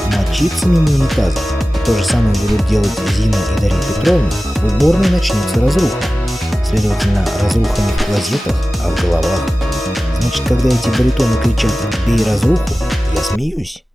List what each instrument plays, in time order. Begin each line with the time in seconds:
Already playing: violin section G#4 F#5 D#6
0.02 analog synth bass B1, closed hi-hat
0.13 grand piano E4 F#4 G#4 D#5, kick, snare, clap, closed hi-hat
0.26 analog synth bass E2, snare, closed hi-hat
0.38 analog synth bass B1, closed hi-hat, open hi-hat
0.51 analog synth bass E2, snare
0.62 analog synth bass C#2, grand piano D#4 E4 A#4 C#5, violin section A#4 E5, kick, closed hi-hat
0.76 closed hi-hat
0.87 analog synth bass A#2, kick, closed hi-hat, open hi-hat
1.00 analog synth bass F#2, grand piano D#4 E4 A#4 C#5
1.11 kick, snare, clap, closed hi-hat
1.25 closed hi-hat
1.36 grand piano D#4 E4 A#4 C#5, closed hi-hat, open hi-hat
1.49 analog synth bass C#2, closed hi-hat
1.61 kick, closed hi-hat
1.74 analog synth bass C#2, grand piano D#4 E4 A#4 C#5, snare
1.85 closed hi-hat, open hi-hat
1.99 analog synth bass F#2, closed hi-hat
2.10 analog synth bass E2, grand piano D#4 E4 A#4 C#5, kick, snare, clap, closed hi-hat
2.34 closed hi-hat, open hi-hat
2.48 analog synth bass C#2, snare
2.59 grand piano D#4 E4 A#4 C#5, violin section E6, kick, closed hi-hat
2.72 closed hi-hat
2.84 analog synth bass A#2, closed hi-hat, open hi-hat
2.97 analog synth bass F#2, grand piano D#4 E4 A#4 C#5, closed hi-hat
3.08 kick, snare, clap, closed hi-hat
3.21 snare, closed hi-hat
3.33 grand piano D#4 E4 A#4 C#5, closed hi-hat, open hi-hat
3.46 analog synth bass C#2, closed hi-hat
3.57 kick, closed hi-hat
3.71 analog synth bass C#3, grand piano D#4 E4 A#4 C#5, closed hi-hat, open hi-hat
3.81 closed hi-hat, open hi-hat
3.95 analog synth bass G#2, closed hi-hat
4.06 grand piano D#4 E4 A#4 C#5, kick, snare, clap, closed hi-hat
4.20 analog synth bass C#2
4.31 analog synth bass G#2, closed hi-hat, open hi-hat
4.44 analog synth bass C#2
4.55 analog synth bass F#2, grand piano E4 F#4 B4 C#5, violin section B4 F#5, kick, closed hi-hat
4.69 closed hi-hat
4.80 analog synth bass E2, kick, closed hi-hat, open hi-hat
4.94 analog synth bass B2, grand piano E4 F#4 B4 C#5
5.05 kick, snare, clap, closed hi-hat
5.18 closed hi-hat
5.29 grand piano E4 F#4 B4 C#5, closed hi-hat, open hi-hat
5.43 analog synth bass F#2, closed hi-hat
5.54 kick, closed hi-hat
5.67 analog synth bass F#2, grand piano E4 F#4 B4 C#5, snare
5.79 closed hi-hat, open hi-hat
5.92 analog synth bass B2, closed hi-hat
6.03 analog synth bass B2, grand piano E4 F#4 B4 C#5, kick, snare, clap, closed hi-hat
6.28 closed hi-hat, open hi-hat
6.40 analog synth bass E2, snare
6.52 grand piano E4 F#4 G#4 D#5, violin section G#4 D#6, kick, closed hi-hat
6.66 closed hi-hat
6.77 analog synth bass B1, kick, closed hi-hat, open hi-hat
6.90 analog synth bass G#2, grand piano E4 F#4 G#4 D#5, closed hi-hat
7.02 kick, snare, clap, closed hi-hat
7.14 snare, closed hi-hat
7.26 grand piano E4 F#4 G#4 D#5, closed hi-hat, open hi-hat
7.40 analog synth bass E2, closed hi-hat
7.51 kick, closed hi-hat
7.64 analog synth bass E1, grand piano E4 F#4 G#4 D#5, closed hi-hat, open hi-hat
7.75 closed hi-hat, open hi-hat
7.89 analog synth bass B1, closed hi-hat
8.00 grand piano E4 F#4 G#4 D#5, snare, clap, closed hi-hat, open hi-hat
8.13 snare, closed hi-hat
8.16 snare
8.25 closed hi-hat, open hi-hat
8.33 snare
8.38 snare, closed hi-hat
8.49 analog synth bass C#2, grand piano D#4 E4 A#4 C#5, violin section A#4 E5, kick, closed hi-hat
8.63 closed hi-hat
8.74 analog synth bass A#2, kick, closed hi-hat, open hi-hat
8.87 analog synth bass F#2, grand piano D#4 E4 A#4 C#5
8.98 kick, snare, clap, closed hi-hat
9.12 closed hi-hat
9.23 grand piano D#4 E4 A#4 C#5, closed hi-hat, open hi-hat
9.36 analog synth bass C#2, closed hi-hat
9.48 kick, closed hi-hat
9.61 analog synth bass C#2, grand piano D#4 E4 A#4 C#5, snare
9.72 closed hi-hat, open hi-hat
9.86 analog synth bass F#2, closed hi-hat
9.97 analog synth bass E2, grand piano D#4 E4 A#4 C#5, kick, snare, clap, closed hi-hat
10.21 closed hi-hat, open hi-hat
10.34 analog synth bass C#2, snare
10.46 grand piano D#4 E4 A#4 C#5, kick, closed hi-hat
10.59 closed hi-hat
10.70 analog synth bass A#2, closed hi-hat, open hi-hat
10.84 analog synth bass F#2, grand piano D#4 E4 A#4 C#5, closed hi-hat
10.95 kick, snare, clap, closed hi-hat
11.08 snare, closed hi-hat
11.20 grand piano D#4 E4 A#4 C#5, closed hi-hat, open hi-hat
11.33 analog synth bass C#2, closed hi-hat
11.44 kick, closed hi-hat
11.58 analog synth bass C#3, grand piano D#4 E4 A#4 C#5, closed hi-hat, open hi-hat
11.69 closed hi-hat, open hi-hat
11.82 analog synth bass G#2, closed hi-hat
11.93 grand piano D#4 E4 A#4 C#5, kick, snare, clap, closed hi-hat
12.07 analog synth bass C#2
12.18 analog synth bass G#2, closed hi-hat, open hi-hat
12.31 analog synth bass C#2
12.43 analog synth bass F#2, grand piano E4 F#4 B4 C#5, violin section B4 F#5 E6, kick, closed hi-hat
12.56 closed hi-hat
12.67 analog synth bass E2, kick, closed hi-hat, open hi-hat
12.81 analog synth bass B2, grand piano E4 F#4 B4 C#5
12.92 kick, snare, clap, closed hi-hat
13.05 closed hi-hat
13.16 grand piano E4 F#4 B4 C#5, closed hi-hat, open hi-hat
13.30 analog synth bass F#2, closed hi-hat